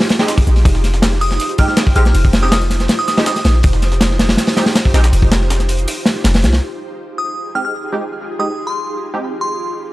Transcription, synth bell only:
0, 0, Header, 1, 2, 480
1, 0, Start_track
1, 0, Key_signature, -4, "minor"
1, 0, Tempo, 372671
1, 844, Time_signature, 4, 2, 24, 8
1, 12781, End_track
2, 0, Start_track
2, 0, Title_t, "Synth bell"
2, 0, Program_c, 0, 98
2, 1561, Note_on_c, 0, 87, 93
2, 1852, Note_off_c, 0, 87, 0
2, 2048, Note_on_c, 0, 89, 87
2, 2125, Note_off_c, 0, 89, 0
2, 2167, Note_on_c, 0, 89, 74
2, 2242, Note_off_c, 0, 89, 0
2, 2524, Note_on_c, 0, 89, 91
2, 2813, Note_off_c, 0, 89, 0
2, 3125, Note_on_c, 0, 87, 89
2, 3201, Note_off_c, 0, 87, 0
2, 3242, Note_on_c, 0, 87, 78
2, 3322, Note_off_c, 0, 87, 0
2, 3848, Note_on_c, 0, 87, 93
2, 3922, Note_off_c, 0, 87, 0
2, 3965, Note_on_c, 0, 87, 79
2, 4044, Note_off_c, 0, 87, 0
2, 4210, Note_on_c, 0, 87, 91
2, 4570, Note_off_c, 0, 87, 0
2, 9250, Note_on_c, 0, 87, 79
2, 9537, Note_off_c, 0, 87, 0
2, 9727, Note_on_c, 0, 89, 78
2, 9805, Note_off_c, 0, 89, 0
2, 9851, Note_on_c, 0, 89, 68
2, 9924, Note_off_c, 0, 89, 0
2, 10815, Note_on_c, 0, 87, 82
2, 11098, Note_off_c, 0, 87, 0
2, 11166, Note_on_c, 0, 84, 82
2, 11454, Note_off_c, 0, 84, 0
2, 12122, Note_on_c, 0, 84, 82
2, 12486, Note_off_c, 0, 84, 0
2, 12781, End_track
0, 0, End_of_file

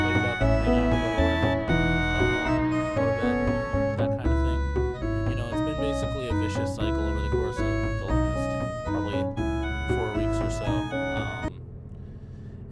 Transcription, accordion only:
0, 0, Header, 1, 2, 480
1, 0, Start_track
1, 0, Key_signature, 4, "minor"
1, 0, Tempo, 512383
1, 388, Time_signature, 5, 3, 24, 8
1, 10757, End_track
2, 0, Start_track
2, 0, Title_t, "Accordion"
2, 0, Program_c, 0, 21
2, 0, Note_on_c, 0, 78, 107
2, 378, Note_on_c, 0, 76, 98
2, 397, Note_off_c, 0, 78, 0
2, 861, Note_on_c, 0, 80, 94
2, 875, Note_off_c, 0, 76, 0
2, 1101, Note_on_c, 0, 81, 107
2, 1110, Note_off_c, 0, 80, 0
2, 1436, Note_off_c, 0, 81, 0
2, 1578, Note_on_c, 0, 78, 112
2, 2300, Note_on_c, 0, 76, 97
2, 2320, Note_off_c, 0, 78, 0
2, 2408, Note_off_c, 0, 76, 0
2, 2540, Note_on_c, 0, 75, 93
2, 2773, Note_on_c, 0, 73, 86
2, 2787, Note_off_c, 0, 75, 0
2, 3698, Note_off_c, 0, 73, 0
2, 3976, Note_on_c, 0, 71, 75
2, 4625, Note_on_c, 0, 75, 47
2, 4651, Note_off_c, 0, 71, 0
2, 4694, Note_off_c, 0, 75, 0
2, 4694, Note_on_c, 0, 73, 75
2, 5172, Note_on_c, 0, 75, 80
2, 5190, Note_off_c, 0, 73, 0
2, 5906, Note_on_c, 0, 71, 79
2, 5917, Note_off_c, 0, 75, 0
2, 6238, Note_off_c, 0, 71, 0
2, 6378, Note_on_c, 0, 71, 77
2, 7088, Note_on_c, 0, 73, 91
2, 7121, Note_off_c, 0, 71, 0
2, 7580, Note_on_c, 0, 75, 92
2, 7589, Note_off_c, 0, 73, 0
2, 8291, Note_on_c, 0, 71, 81
2, 8324, Note_off_c, 0, 75, 0
2, 8631, Note_off_c, 0, 71, 0
2, 8775, Note_on_c, 0, 80, 91
2, 9015, Note_on_c, 0, 78, 89
2, 9027, Note_off_c, 0, 80, 0
2, 9500, Note_on_c, 0, 76, 89
2, 9515, Note_off_c, 0, 78, 0
2, 9962, Note_on_c, 0, 80, 89
2, 9998, Note_off_c, 0, 76, 0
2, 10216, Note_on_c, 0, 78, 89
2, 10221, Note_off_c, 0, 80, 0
2, 10699, Note_on_c, 0, 75, 88
2, 10716, Note_off_c, 0, 78, 0
2, 10757, Note_off_c, 0, 75, 0
2, 10757, End_track
0, 0, End_of_file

